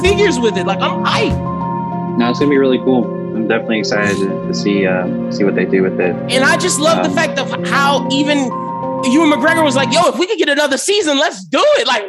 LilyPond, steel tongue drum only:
<<
  \new Staff \with { instrumentName = "Steel tongue drum" } { \time 4/4 \tempo 4 = 96 << { <f'' c'''>16 bes''8 f''8 bes''8 f''8 c'''8. f''8 c'''8~ | c'''16 c''16 des''8. c''16 des''16 des''8 c'''8. r8. c''16~ | c''16 c''16 des''8. c''16 des''16 des''16 des''16 c'''8. f''8. c''16~ | c''16 g''16 bes''8. g''16 bes''16 bes''16 g''16 c'''8. c'''8. g''16 | } \\ { f'8 r8 des''8 r16 des''8 r16 bes''8 r16 f'8 r16 | bes8 r16 g'8 r16 g''8 g'8 r16 des''8 r16 des''8 | r8. g'8 r16 g''8 g'8 r16 des''8 r16 des''8 | f'8 r16 c''8 r16 c'''8 c''8 r16 bes''8 r16 bes''8 | } >> }
  \new Staff \with { instrumentName = "Steel tongue drum" } { \clef bass \time 4/4 f8 r8 f4 f4 f8 r8 | r8 f4. f4 f8 bes8 | bes8 f4. f4 f8 bes8 | f8 c'4. c'4 c'8 f8 | }
>>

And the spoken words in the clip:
figures with it. Like I'm hyped. No, it's gonna be really cool. I'm definitely excited to- see um, see what they do with it. And I just love the Um, fact of how even Ewan McGregor was like, "Yo, if we could get another season, let's do it." Like